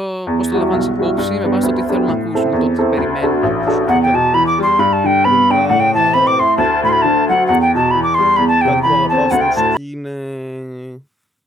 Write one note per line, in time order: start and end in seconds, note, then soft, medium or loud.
0.27 0.71 E2 medium
0.54 0.90 G3 soft
0.54 0.90 E4 soft
0.54 0.90 F#4 soft
0.73 1.17 B1 medium
0.98 1.14 G3 soft
0.98 1.14 E4 soft
0.98 1.15 F#4 soft
1.18 1.62 G2 medium
1.44 1.80 B3 soft
1.44 1.81 D4 soft
1.44 1.81 G4 soft
1.63 2.07 D2 soft
1.89 2.04 B3 soft
1.89 2.05 D4 soft
1.89 2.05 G4 soft
2.08 2.52 A2 medium
2.34 2.70 C4 soft
2.34 2.70 E4 soft
2.34 2.71 A4 soft
2.53 2.97 E2 medium
2.78 2.94 C4 soft
2.78 2.94 E4 soft
2.78 2.94 A4 soft
2.97 3.42 D2 medium
3.22 3.59 D4 soft
3.22 3.60 F#4 soft
3.22 3.60 A4 soft
3.43 3.87 A1 medium
3.67 3.83 D4 soft
3.67 3.83 F#4 soft
3.67 3.83 A4 soft
3.88 4.76 E2 medium
3.88 4.01 F#5 medium
4.02 4.16 G5 medium
4.13 4.33 B2 soft
4.13 4.36 A5 medium
4.33 4.59 E3 soft
4.33 4.46 B5 medium
4.47 4.59 D6 medium
4.59 4.78 G3 soft
4.59 4.81 C6 medium
4.79 5.66 G2 medium
4.79 4.94 B5 medium
4.93 5.08 A5 medium
5.04 5.23 D3 soft
5.04 5.26 G5 medium
5.25 5.50 B3 soft
5.25 5.52 B5 medium
5.50 5.69 D4 soft
5.50 5.67 G5 medium
5.68 6.57 A2 medium
5.68 5.81 F#5 medium
5.80 5.94 G5 medium
5.94 6.13 E3 soft
5.94 6.15 A5 medium
6.14 6.39 C4 soft
6.14 6.29 B5 medium
6.27 6.41 D6 medium
6.39 6.58 E4 soft
6.39 6.57 C6 medium
6.58 7.46 D2 medium
6.58 6.83 A5 medium
6.83 7.03 A2 soft
6.83 6.90 B5 medium
6.89 7.03 B5 medium
6.89 6.94 C6 medium
7.02 7.30 D3 soft
7.02 7.28 A5 medium
7.29 7.49 F#3 soft
7.29 7.46 F#5 medium
7.47 8.37 E2 medium
7.47 7.60 F#5 medium
7.61 7.74 G5 medium
7.75 7.94 B2 soft
7.75 7.92 A5 medium
7.91 8.20 E3 soft
7.91 8.03 B5 medium
8.03 8.16 D6 medium
8.15 8.38 C6 medium
8.19 8.38 G3 soft
8.36 9.27 E2 medium
8.36 8.47 B5 medium
8.48 8.63 A5 medium
8.61 8.84 C3 soft
8.61 8.82 G5 medium
8.83 9.10 E3 soft
8.83 9.08 B5 medium
9.09 9.30 C4 soft
9.09 9.32 A5 medium
9.31 9.77 D2 medium
9.31 9.43 F#5 medium
9.41 9.55 G5 medium
9.56 9.75 A2 soft
9.56 9.76 A5 medium